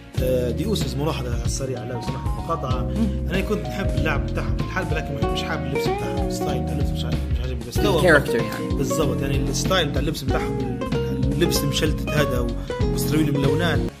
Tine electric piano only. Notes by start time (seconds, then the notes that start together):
0.16 F#3 D#4 F4
0.20 C#5
1.76 D#5 F#5
1.95 F#5 A#5
2.07 A#5 C#6
2.26 G#5 C6
2.38 F#5 A#5
2.57 D#5 F#5
2.68 A#3 D#4 F#4
2.72 C5
3.33 C5 D#5
3.65 D#5 F#5
3.84 C5 D#5
3.95 A3 D#4 F4 C#5
4.59 C6
4.78 F5 A5
4.91 C#5 F5
5.10 A4 C#5
5.21 F#3 D#4 C#5 F5
6.03 F#3 D#4 F4 C#5
6.15 F#3 D#4 C#5 F5
7.75 F#3 C4 D#4 A#4
8.57 F#3 C4 D#4 A#4
8.70 F#3 C4 D#4 F#4
9.02 F3 C#4 D#4 A4
10.27 G#3 C4 C#4 A#4
11.09 G#3 C4 C#4 A#4
11.22 G#3 C#4 C5
11.31 A#4
12.79 F3 B3 D#4 G#4
13.62 F3 B3 D#4 A#4
13.74 F3 B3 D#4 F4